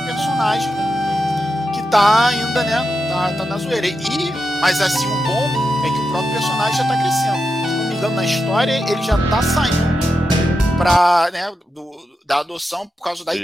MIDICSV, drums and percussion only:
0, 0, Header, 1, 2, 480
1, 0, Start_track
1, 0, Key_signature, 1, "minor"
1, 0, Tempo, 595238
1, 1593, Time_signature, 4, 2, 24, 8
1, 8847, End_track
2, 0, Start_track
2, 0, Title_t, "Drums"
2, 7353, Note_on_c, 9, 36, 89
2, 7353, Note_on_c, 9, 49, 86
2, 7433, Note_off_c, 9, 49, 0
2, 7434, Note_off_c, 9, 36, 0
2, 7592, Note_on_c, 9, 42, 57
2, 7673, Note_off_c, 9, 42, 0
2, 7833, Note_on_c, 9, 42, 76
2, 7914, Note_off_c, 9, 42, 0
2, 8074, Note_on_c, 9, 42, 54
2, 8154, Note_off_c, 9, 42, 0
2, 8306, Note_on_c, 9, 38, 96
2, 8306, Note_on_c, 9, 42, 79
2, 8387, Note_off_c, 9, 38, 0
2, 8387, Note_off_c, 9, 42, 0
2, 8546, Note_on_c, 9, 42, 64
2, 8547, Note_on_c, 9, 36, 64
2, 8627, Note_off_c, 9, 42, 0
2, 8628, Note_off_c, 9, 36, 0
2, 8786, Note_on_c, 9, 42, 86
2, 8847, Note_off_c, 9, 42, 0
2, 8847, End_track
0, 0, End_of_file